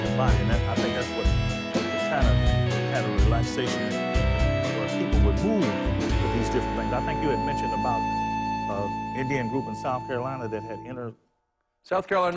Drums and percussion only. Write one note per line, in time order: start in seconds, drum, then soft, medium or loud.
0.05 closed hi-hat medium
0.28 kick loud
0.28 closed hi-hat medium
0.52 kick medium
0.52 closed hi-hat medium
0.76 snare medium
0.76 closed hi-hat medium
1.01 closed hi-hat medium
1.25 kick medium
1.25 closed hi-hat medium
1.49 closed hi-hat medium
1.74 snare loud
1.74 closed hi-hat medium
1.99 closed hi-hat medium
2.22 kick loud
2.22 closed hi-hat medium
2.46 kick medium
2.46 closed hi-hat medium
2.70 cross-stick medium
2.70 closed hi-hat medium
2.95 closed hi-hat medium
3.18 kick loud
3.18 closed hi-hat medium
3.43 closed hi-hat medium
3.66 cross-stick loud
3.66 closed hi-hat medium
3.90 closed hi-hat medium
4.14 kick loud
4.14 closed hi-hat medium
4.39 kick medium
4.39 closed hi-hat medium
4.64 cross-stick medium
4.64 closed hi-hat medium
4.88 closed hi-hat medium
5.12 kick medium
5.12 closed hi-hat medium
5.37 closed hi-hat medium
5.62 cross-stick medium
5.62 closed hi-hat medium
5.85 kick medium
5.99 snare medium
6.09 kick medium
6.09 ride medium